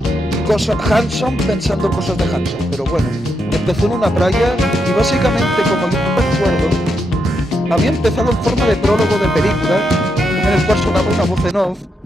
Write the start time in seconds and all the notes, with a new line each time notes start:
0.04 D#2 D#3 F#3 A#3 C#4 F4, kick, closed hi-hat, shekere
0.19 A#3 C#4 F4
0.31 F#3 A#3 C#4 F4, snare, closed hi-hat, high conga, shekere
0.45 D#2 F3, closed hi-hat, shekere
0.58 closed hi-hat, shekere
0.72 D#3 A#3 C#4 F4, kick, closed hi-hat
0.85 D#2 C#3 F#3 A#3 C#4 F4, kick, open hi-hat, high conga, low conga, shekere
0.99 snare, closed hi-hat, shekere
1.12 D#3 F#3 A#3 C#4 F4, closed hi-hat, shekere
1.26 C#2 A#3 C#4 F4, closed hi-hat
1.39 F#3 A#3 C#4 F4, kick, snare, closed hi-hat, high conga, shekere
1.52 D#3, closed hi-hat, shekere
1.65 D#2 F#3 A#3 C#4 F4, kick, closed hi-hat, shekere
1.80 F3 A#3 C#4 F4, closed hi-hat
1.92 F#3 A#3 C#4 F4, closed hi-hat, high conga, low conga, shekere
2.06 A#1 F3, snare, closed hi-hat, shekere
2.19 F2 D#3 G#3 C4 F4, kick, snare, closed hi-hat, shekere
2.33 G#3 C4 F4, closed hi-hat
2.45 D#3 G#3 C4 F4, muted clean electric guitar stroke, closed hi-hat, high conga, shekere
2.59 F2 F3, snare, closed hi-hat, shekere
2.72 closed hi-hat, shekere
2.86 D#3 G#3 C4 F4, muted fingered electric bass stroke, kick, snare
2.98 A#2 C#3 D#3 G#3 C4 F4, kick, open hi-hat, high conga, low conga, shekere
3.13 shekere
3.25 D#3, closed hi-hat, high conga, shekere
3.39 G#2 G#3 C4 F4, closed hi-hat
3.52 D#3 F3 G#3 C4 F4 D#5, kick, snare, closed hi-hat, high conga, shekere
3.66 C2 F3, closed hi-hat, high conga, shekere
3.78 G#3 C4 D#4 F4 G#5, kick, closed hi-hat, low conga, shekere
3.92 F3 G#3 C4 F4, muted fingered electric bass stroke, closed hi-hat
4.05 F2 D#3 G#3 C4 D#4 G#4 G#5, muted clean electric guitar stroke, closed hi-hat, low conga, shekere
4.18 F3, closed hi-hat, low conga, shekere
4.32 D#2 A#2 F#3 A#3 C#4 F4 A#4, muted clean electric guitar stroke, kick, crash, high conga, shekere
4.46 A#3 C#4 F4, kick, closed hi-hat
4.58 F#2 C#3 F3 F#3 A#3 C#4 F4 C#5, kick, snare, closed hi-hat, shekere
4.72 F#2, snare, high conga, shekere
4.85 F#3, closed hi-hat, high conga, shekere
5.00 F3 A#3 C#4 F4, kick, snare, closed hi-hat, high conga
5.11 A#1 F#3 A#3 C#4 F4, open hi-hat, low conga, shekere
5.25 D#3, kick, shekere
5.38 C#3 D#3 F#3 A#3 C#4 D#4 F#4 D#5, closed hi-hat, high conga, low conga, shekere
5.52 A#3 C#4 F4, closed hi-hat
5.64 D#3 F#3 A#3 C#4 D#4, muted clean electric guitar stroke, snare, closed hi-hat, high conga, shekere
5.78 muted fingered electric bass stroke, snare, closed hi-hat, shekere
5.91 A#1 C#3 D#3 C#4 C#5, closed hi-hat, high conga, shekere
6.06 F#3 A#3 C#4 F4, closed hi-hat
6.18 C#2 C3 F#3 A#3 C4 C#4 F4, kick, snare, open hi-hat, low conga, shekere
6.22 C5
6.32 D#2 F3, snare, closed hi-hat, high conga, shekere
6.44 F2 C3 D#3 G#3 C4 D#4 F4, kick, closed hi-hat, high conga, shekere
6.59 G#3 C4 F4, kick, snare, closed hi-hat
6.71 D#3 G#3 C4 F4, kick, snare, closed hi-hat, shekere
6.85 snare, closed hi-hat, high conga, shekere
6.97 F3, closed hi-hat, high conga, shekere
7.12 D#3 G#3 C4 F4, kick, closed hi-hat, high conga
7.24 D#2 D#3 G#3 C4 F4, open hi-hat, high conga, low conga, shekere
7.38 C#3, kick, shekere
7.51 C3 F3 G#3 C4 D#4 F4, closed hi-hat, high conga, shekere
7.66 G#3 C4 F4
7.77 D#2 D#3 G#3 C4 D#4 F4, snare, closed hi-hat, high conga, low conga, shekere
7.92 snare, closed hi-hat, shekere
8.04 D#3, closed hi-hat, high conga, shekere
8.18 D#2 F#3 G#3 C4 F4
8.31 D#3 G#3 C4 F4, kick, closed hi-hat, low conga, shekere
8.44 A#1 F3, snare, closed hi-hat, shekere
8.56 D#2 C#3 F#3 A#3 C#4 F4, kick, snare, closed hi-hat, shekere
8.61 C#5
8.71 A#3 C#4, muted clean electric guitar stroke, kick, snare, closed hi-hat
8.82 F#2 D#3 F3 F#3 A#3 C#4 D#4 F4, kick, snare, closed hi-hat, shekere
8.87 D#5
8.98 F#2, snare, high conga, shekere
9.10 F#3, closed hi-hat, high conga, shekere
9.24 F3 A#3 C#4 F4, kick, closed hi-hat, high conga
9.36 A#1 F#3 A#3 C#4 F4, open hi-hat, high conga, low conga, shekere
9.50 D#3, kick, shekere
9.62 C#3 D#3 F#3 A#3 C#4 D#4 F4, closed hi-hat, high conga, shekere
9.66 D#5
9.77 A#3 C#4 F4, closed hi-hat
9.90 D#3 F#3 A#3 C#4 F4, muted clean electric guitar stroke, snare, closed hi-hat, high conga, low conga, shekere
10.04 muted fingered electric bass stroke, snare, closed hi-hat, shekere
10.17 A#1 D#3 F#3 F#4 F#5, closed hi-hat, high conga, shekere
10.31 F#3 A#3 C#4, closed hi-hat
10.43 C#2 F#3 A#3 C#4 F4, kick, open hi-hat, low conga, shekere
10.56 D#2 F3, snare, closed hi-hat, high conga, shekere
10.69 F2 C3 D#3 F3 G#3 C4 D#4 F4 F5, kick, closed hi-hat, high conga, shekere
10.83 G#3 C4, muted clean electric guitar stroke, kick, snare, closed hi-hat
10.96 D#3 G#3 C4 F4, kick, snare, closed hi-hat, shekere
11.09 snare, closed hi-hat, high conga, shekere
11.21 F3, snare, closed hi-hat, high conga, shekere
11.36 G#3 C4 F4, kick, snare, closed hi-hat, high conga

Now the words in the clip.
Cosa, Hanson pensando cosas de Hanson, pero bueno, empezó en una playa y básicamente, como yo recuerdo, había empezado en forma de prólogo de película, en el cual sonaba una voz en off,